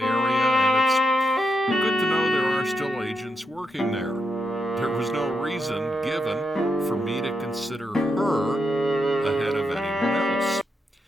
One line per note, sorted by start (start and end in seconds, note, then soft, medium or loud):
0.00 1.68 A#3 medium
0.00 1.39 C4 loud
0.00 1.73 C5 medium
1.38 1.73 G4 medium
1.68 3.78 A#2 soft
1.68 3.78 G#3 soft
1.68 3.46 F#4 medium
1.72 3.78 D4 soft
1.72 3.79 F#4 soft
3.79 5.60 A#2 medium
3.79 6.54 G3 soft
3.79 6.56 D4 soft
3.79 6.57 F4 soft
5.59 6.65 D#3 medium
6.56 7.94 G3 soft
6.56 7.95 D4 soft
6.56 7.95 F4 soft
6.63 6.98 D3 medium
6.97 7.80 A#2 medium
7.95 10.61 D#3 medium
7.95 10.00 A#3 soft
7.95 10.02 C#4 medium
7.95 10.03 G4 medium
8.00 9.76 C#3 medium
9.75 10.61 G3 medium
10.02 10.61 A#3 soft
10.02 10.61 C#4 soft
10.02 10.61 G4 soft